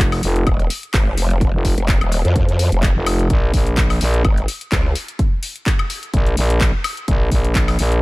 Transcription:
Already playing: fm bass F1
0.12 open hi-hat, high woodblock
0.23 fm bass F1, open hi-hat
0.36 closed hi-hat
0.47 wobble bass D#1, kick, closed hi-hat, high woodblock
0.60 closed hi-hat
0.70 open hi-hat
0.83 closed hi-hat
0.94 wobble bass G#1, kick, clap, closed hi-hat
1.17 wobble bass F1, open hi-hat
1.30 closed hi-hat
1.41 kick, closed hi-hat
1.54 fm bass F1
1.65 kick, open hi-hat
1.78 wobble bass F1, closed hi-hat
1.88 kick, clap, closed hi-hat
2.01 wobble bass D#1, closed hi-hat, high woodblock
2.12 open hi-hat
2.25 wobble bass F2, closed hi-hat
2.36 kick, closed hi-hat
2.49 closed hi-hat
2.59 open hi-hat
2.72 wobble bass F1, closed hi-hat
2.83 kick, clap, closed hi-hat
2.96 fm bass F1
3.06 open hi-hat, high woodblock
3.19 closed hi-hat
3.30 fm bass A#1, kick, closed hi-hat
3.54 fm bass A#1, kick, open hi-hat
3.67 closed hi-hat
3.77 kick, clap, closed hi-hat
3.90 open hi-hat, high woodblock
4.01 fm bass A#1, open hi-hat
4.14 closed hi-hat
4.25 wobble bass G#1, kick, closed hi-hat, high woodblock
4.38 closed hi-hat
4.48 open hi-hat
4.61 closed hi-hat
4.72 wobble bass C#2, kick, clap, closed hi-hat
4.95 open hi-hat
5.08 closed hi-hat
5.19 kick, closed hi-hat
5.43 open hi-hat
5.56 closed hi-hat
5.66 kick, clap, closed hi-hat
5.79 closed hi-hat, high woodblock
5.90 open hi-hat
6.03 closed hi-hat
6.14 fm bass A#1, kick, closed hi-hat
6.26 closed hi-hat
6.37 fm bass A#1, open hi-hat
6.50 closed hi-hat
6.61 kick, clap, closed hi-hat
6.84 open hi-hat, high woodblock
6.97 closed hi-hat
7.08 fm bass A#1, kick, closed hi-hat
7.32 fm bass A#1, kick, open hi-hat
7.44 closed hi-hat
7.55 kick, clap, closed hi-hat
7.68 open hi-hat, high woodblock
7.79 fm bass A#1, open hi-hat
7.92 closed hi-hat

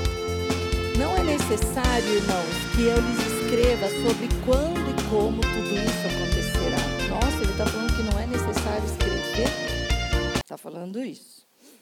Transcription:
Already playing: analog synth bass F2, string machine C3 F3 A3 F4 A4, analog polysynth C4 F4 A4, lead electric guitar A4
0.05 kick, closed hi-hat
0.17 closed hi-hat
0.28 analog synth bass F2, closed hi-hat
0.39 closed hi-hat
0.50 analog synth bass F2, snare
0.61 closed hi-hat
0.72 analog synth bass F2, kick, closed hi-hat
0.83 closed hi-hat
0.95 analog synth bass F2, kick, closed hi-hat
1.06 closed hi-hat
1.17 analog synth bass F2, analog polysynth C4 F4 A4, kick, closed hi-hat
1.29 closed hi-hat
1.40 analog synth bass F2, analog polysynth C4 F4 A4, snare
1.51 closed hi-hat
1.62 analog synth bass A1, kick, closed hi-hat
1.73 closed hi-hat
1.84 analog synth bass A#1, string machine D3 F3 A#3 F4 D5, analog polysynth D4 F4 A#4, lead electric guitar D5, kick, crash, downlifter
2.07 lead electric guitar A#4, closed hi-hat
2.18 analog synth bass A#1
2.29 snare, closed hi-hat
2.51 analog synth bass A#1, lead electric guitar A#4, closed hi-hat
2.74 analog synth bass A#1, kick, closed hi-hat
2.96 analog synth bass C2, analog polysynth A#3 D4 F4, kick, closed hi-hat
3.19 analog synth bass A#1, lead electric guitar A4, snare, closed hi-hat
3.41 analog synth bass A#1, closed hi-hat
3.63 analog synth bass C#2, string machine C#3 F3 G#3 F4 G#4, analog polysynth C#4 F4 G#4, lead electric guitar G#4, kick, closed hi-hat
3.86 closed hi-hat
3.97 analog synth bass C#2
4.08 snare, closed hi-hat
4.31 analog synth bass C#2, kick, closed hi-hat
4.53 analog synth bass C#2, kick, closed hi-hat
4.75 analog synth bass D#2, analog polysynth C#4 F4 G#4, closed hi-hat
4.98 analog synth bass C#2, snare, closed hi-hat
5.20 analog synth bass C#2, closed hi-hat
5.42 analog synth bass F1, string machine C3 A3 A4, analog polysynth C4 F4 A4, lead electric guitar C5, kick, closed hi-hat
5.65 closed hi-hat
5.76 analog synth bass F1, lead electric guitar D#5
5.87 snare, closed hi-hat
6.10 analog synth bass F1, lead electric guitar D5, closed hi-hat
6.32 analog synth bass F1, kick, closed hi-hat
6.54 analog synth bass G1, analog polysynth C4 F4 A4, kick, closed hi-hat
6.77 analog synth bass F1, snare, closed hi-hat
6.99 analog synth bass F1, lead electric guitar C5, closed hi-hat
7.21 analog synth bass D#2, string machine D#3 G3 A#3 F4 G4, analog polysynth D#4 G4 A#4, lead electric guitar A#4, kick, closed hi-hat
7.44 kick, closed hi-hat
7.55 analog synth bass D#2
7.66 snare, closed hi-hat
7.89 analog synth bass D#2, kick, closed hi-hat
8.11 analog synth bass D#2, kick, closed hi-hat
8.34 analog synth bass F2, analog polysynth D#4 G4 A#4, closed hi-hat
8.56 analog synth bass D#2, snare, closed hi-hat
8.78 analog synth bass D#2, open hi-hat
9.01 analog synth bass A#1, analog polysynth D3 F4 A#4, string machine D3 F3 A#4, lead electric guitar D5, kick, closed hi-hat
9.24 closed hi-hat
9.34 analog synth bass A#1, lead electric guitar D#5
9.45 snare, closed hi-hat
9.68 analog synth bass A#1, lead electric guitar D5, closed hi-hat
9.90 analog synth bass A#1, lead electric guitar F5, kick, closed hi-hat
10.13 analog synth bass C2, analog polysynth D4 F4 A#4, lead electric guitar D5, kick, closed hi-hat
10.35 analog synth bass A#1, lead electric guitar D5, snare, closed hi-hat

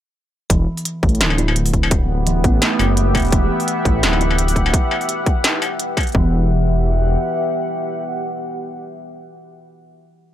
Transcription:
0.50 detuned saw bass E1, kalimba E3, ambient pad B3, kick, closed hi-hat
0.74 ambient pad G4, open hi-hat
0.85 closed hi-hat
1.03 detuned saw bass A1, kick, closed hi-hat
1.09 closed hi-hat
1.15 closed hi-hat
1.20 detuned saw bass D1, snare, closed hi-hat
1.26 ambient pad E5
1.30 struck metal
1.38 kalimba E4, closed hi-hat
1.48 struck metal
1.56 closed hi-hat
1.66 open hi-hat
1.72 ambient pad F#5, kick, closed hi-hat
1.83 struck metal
1.91 kick, closed hi-hat
2.27 kalimba E3, closed hi-hat
2.44 detuned saw bass A1, kalimba B3, kick, closed hi-hat
2.62 kalimba A3, snare, closed hi-hat
2.79 detuned saw bass F#1, open hi-hat, struck metal
2.97 closed hi-hat
3.15 detuned saw bass E1, kick, closed hi-hat, struck metal
3.17 closed hi-hat
3.20 closed hi-hat
3.22 closed hi-hat
3.25 closed hi-hat
3.27 closed hi-hat
3.28 closed hi-hat
3.30 detuned saw bass E1, kalimba E3, closed hi-hat
3.32 kick, closed hi-hat
3.60 open hi-hat
3.68 closed hi-hat
3.85 detuned saw bass A1, kick, closed hi-hat
4.03 detuned saw bass D1, snare, closed hi-hat
4.13 struck metal
4.21 kalimba E4, closed hi-hat
4.31 struck metal
4.38 closed hi-hat
4.48 open hi-hat
4.56 kick, closed hi-hat
4.66 struck metal
4.74 kick, closed hi-hat
4.91 struck metal
5.01 open hi-hat
5.09 closed hi-hat
5.26 kick, closed hi-hat
5.44 snare, closed hi-hat
5.62 open hi-hat, struck metal
5.80 closed hi-hat
5.97 kick, closed hi-hat, struck metal
6.00 closed hi-hat
6.03 closed hi-hat
6.07 closed hi-hat
6.09 closed hi-hat
6.12 detuned saw bass E1, kalimba E3, ambient pad B3, kick, closed hi-hat
6.20 ambient pad G4
6.26 ambient pad E5
6.31 ambient pad F#5

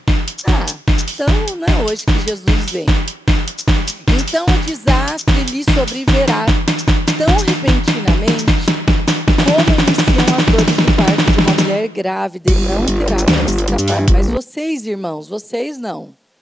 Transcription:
0.08 kick, snare
0.28 closed hi-hat
0.38 shaker
0.48 kick, snare
0.68 closed hi-hat, shaker
0.88 kick, snare
0.98 shaker
1.08 open hi-hat
1.28 kick, snare
1.48 closed hi-hat
1.68 kick, snare
1.88 closed hi-hat
1.98 shaker
2.08 kick, snare
2.28 closed hi-hat
2.48 kick, snare
2.68 open hi-hat, shaker
2.88 kick, snare
3.08 closed hi-hat
3.28 kick, snare
3.48 closed hi-hat
3.58 shaker
3.68 kick, snare
3.88 closed hi-hat, shaker
4.08 kick, snare
4.18 shaker
4.28 open hi-hat
4.48 kick, snare
4.68 closed hi-hat
4.88 kick, snare
5.08 closed hi-hat
5.18 shaker
5.28 kick, snare
5.48 closed hi-hat
5.68 kick, snare
5.88 open hi-hat, shaker
6.08 kick, snare
6.28 snare, closed hi-hat
6.48 kick, snare
6.68 snare, closed hi-hat
6.78 shaker
6.88 kick, snare
7.08 snare, closed hi-hat, shaker
7.28 kick, snare
7.38 shaker
7.48 snare, open hi-hat
7.68 kick, snare
7.88 snare, closed hi-hat
8.08 kick, snare
8.28 snare, closed hi-hat
8.38 shaker
8.48 kick, snare
8.68 snare, closed hi-hat
8.88 kick, snare
9.08 snare, open hi-hat, shaker
9.28 kick, snare
9.38 snare
9.48 snare, closed hi-hat
9.58 snare
9.68 kick, snare
9.78 snare
9.88 snare, closed hi-hat
9.98 snare, shaker
10.08 kick, snare
10.18 snare
10.28 snare, closed hi-hat, shaker
10.38 snare
10.48 kick, snare
10.58 snare, shaker
10.68 snare, open hi-hat
10.78 snare
10.88 kick, snare
10.98 snare
11.08 snare, closed hi-hat
11.18 snare
11.28 kick, snare
11.38 snare
11.48 snare, closed hi-hat
11.58 snare, closed hi-hat, shaker
12.48 wobble bass G1, kick, closed hi-hat, crash
12.88 wobble bass G1, closed hi-hat
13.08 closed hi-hat
13.18 shaker
13.28 wobble bass D2, snare, closed hi-hat
13.48 wobble bass G1, shaker
13.58 closed hi-hat
13.68 closed hi-hat
13.78 wobble bass G2, closed hi-hat, shaker
13.88 open hi-hat
14.08 wobble bass G1, kick, closed hi-hat
14.28 wobble bass A#1

